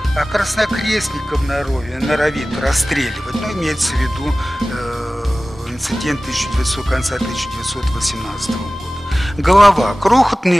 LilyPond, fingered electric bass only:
\new Staff \with { instrumentName = "Fingered electric bass" } { \clef bass \time 4/4 \key c \major \tempo 4 = 93 c,,8 c,,8 c,,4 e,,8 e,,8 c,,8 c,,8 | c,,8 c,,8 e,,8 e,,8 e,,4 g,,8 g,,8 | c,,8 c,,8 c,,4 e,,8 e,,8 c,,8 c,,8 | c,,8 c,,8 e,,8 e,,8 e,,4 g,,8 g,,8 | }